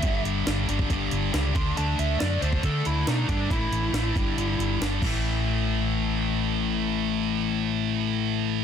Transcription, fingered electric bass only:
X:1
M:4/4
L:1/8
Q:1/4=139
K:Glyd
V:1 name="Fingered electric bass" clef=bass
G,,, G,,, G,,, G,,, G,,, G,,, C,, D,, | D,, D,, F,, D,, D, D,, B,, G,, | A,,, A,,, A,,, G,,, G,,, G,,, G,,, A,,,- | A,,,8- |
A,,,8 |]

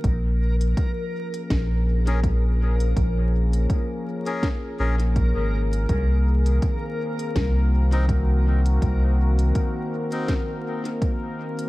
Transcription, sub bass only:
X:1
M:4/4
L:1/16
Q:"Swing 16ths" 1/4=82
K:Bbm
V:1 name="Sub bass" clef=bass
B,,,4 z4 B,,,8 | B,,,4 z6 B,,,3 A,,,3 | C,,4 z4 C,,8 | C,,4 z12 |]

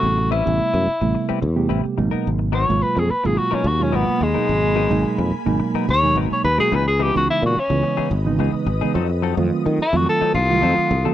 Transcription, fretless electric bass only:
X:1
M:4/4
L:1/16
Q:"Swing 16ths" 1/4=108
K:G#m
V:1 name="Fretless electric bass" clef=bass
=A,,,3 A,,, z F,, z A,,, z2 E,,2 A,,, z G,,, z | G,,,3 G,,, z ^E,, z G,,, z2 D,,2 G,,, z D,, z | G,,,3 G,,, z ^E,, z G,,, z2 D,,2 G,,, z D,, z | C,,3 C,, z A,, z C,, z2 G,,,2 C,, z G,,, z |
=F,,3 F,, z _E, z F,, z2 =C,,2 F,, z C,, z |]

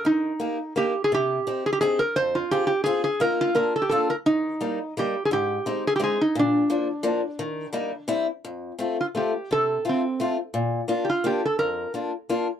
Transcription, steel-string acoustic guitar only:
X:1
M:3/4
L:1/8
Q:"Swing" 1/4=172
K:Eb
V:1 name="Steel-string acoustic guitar"
E,2 [B,EG] z [B,EG] z | C,2 [CEG] z [CEG] z | F,,2 [CFA] z [CFA] z | [B,EF]2 [B,DF] z [B,DF] z |
E,2 [G,B,E] z [G,B,E] z | A,,2 [A,CE] z [A,CE] z | B,,2 [F,B,D] z [F,B,D] z | E,2 [G,B,E] z [G,C=E] z |
[K:F] F,,2 [A,CF] z [A,CF] z | C,2 [A,CF] z [A,CF] z | B,,2 [B,DF] z [B,DF] z | F,,2 [B,DF] z [B,DF] z |]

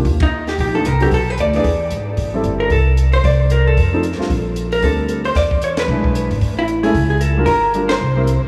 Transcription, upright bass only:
X:1
M:4/4
L:1/8
Q:"Swing" 1/4=226
K:Aphr
V:1 name="Upright bass" clef=bass
_E,,4 B,,,2 C,,2 | =B,,,2 D,,2 E,,2 ^G,,,2 | A,,,2 G,,,2 C,,4 | C,,4 F,,3 z |
B,,,4 D,,4 | E,,4 =B,,,3 ^G,,, | A,,,4 ^C,,4 | G,,,4 C,,3 z |]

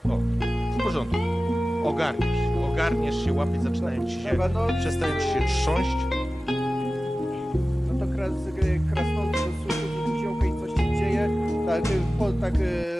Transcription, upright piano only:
X:1
M:6/8
L:1/8
Q:3/8=56
K:Bbdor
V:1 name="Upright piano"
B, F B, F B, F | F, F B, F B, F | F, C E F, C E | C, C E F, C E |
E, B, E E, B, E | B,, B, E E, B, E |]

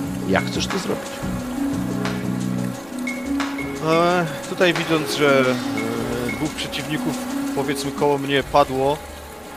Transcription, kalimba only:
X:1
M:4/4
L:1/16
Q:1/4=89
K:Dbmix
V:1 name="Kalimba"
z A2 A,2 d2 C z D2 A2 A,2 d- | d C z D2 A2 A,2 d z F z A F C | z D2 A2 A,2 d2 C z D2 A2 A, |]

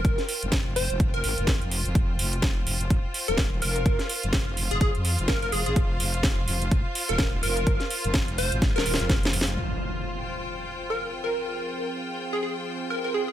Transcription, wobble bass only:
X:1
M:4/4
L:1/16
Q:"Swing 16ths" 1/4=126
K:Fm
V:1 name="Wobble bass" clef=bass
F,,, z2 F,,,4 F,,,3 A,,, F,,,4 F,,, | F,,,4 F,,,2 F,,,3 z2 E,,,3 F,,,2- | F,,, z2 F,,,4 F,,,2 F,,2 F,,,3 F,,, A,,, | F,,,4 F,,,2 F,,,3 z2 E,,,3 F,,,2- |
F,,, z2 F,,,4 A,,,2 E,,,2 F,,, F,,,4 | z16 | z16 |]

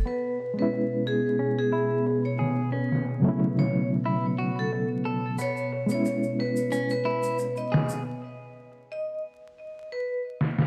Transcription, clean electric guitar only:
X:1
M:4/4
L:1/8
Q:"Swing 16ths" 1/4=90
K:C#m
V:1 name="Clean electric guitar"
B, z3 C E z G | C z3 E F z A | B, z3 C E z G | z8 |]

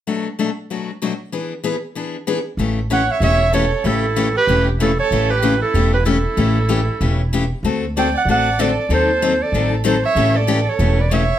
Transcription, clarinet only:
X:1
M:4/4
L:1/8
Q:"Swing" 1/4=190
K:Amix
V:1 name="Clarinet"
z8 | z8 | z2 f e e2 c2 | A3 B2 z A c- |
c B2 A2 B A2- | A6 z2 | z2 g f f2 d2 | ^B3 d2 z B e- |
e d2 c2 d e2 |]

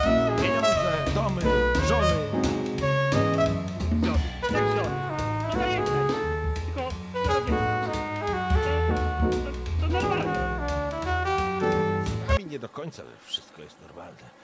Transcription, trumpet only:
X:1
M:4/4
L:1/16
Q:"Swing" 1/4=174
K:Bmix
V:1 name="Trumpet"
e2 G2 c2 e2 d4 z4 | B4 c2 d2 z8 | c4 d2 e2 z8 | z2 B2 G3- G/2 ^E/2 F2 D4 =E2 |
F2 G4 A6 z4 | z2 B2 G2 F4 D4 G2 | F2 A4 F6 z4 | z2 B2 G2 F4 =D4 E2 |
F2 =G4 A6 z2 c2 |]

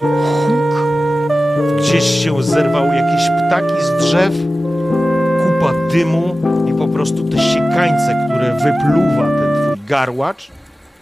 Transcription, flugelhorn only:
X:1
M:4/4
L:1/16
Q:"Swing 16ths" 1/4=98
K:Dm
V:1 name="Flugelhorn"
B8 d2 ^c4 z2 | e2 f4- f d4- d z2 c2- | c8- c2 z6 | e2 f4 e2 f g e2 d4 |]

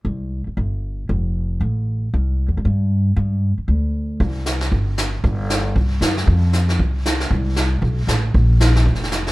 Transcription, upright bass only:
X:1
M:4/4
L:1/8
Q:"Swing" 1/4=232
K:Flyd
V:1 name="Upright bass" clef=bass
C,,3 z G,,,4 | F,,,4 A,,,4 | C,,2- (3C,, E,, G,, G,,4 | G,,3 z D,,4 |
C,,4 G,,,4 | G,,,4 C,,2 ^F,,2 | F,,4 C,,4 | C,,4 B,,,2 A,,,2 |
_B,,,4 F,,,4 |]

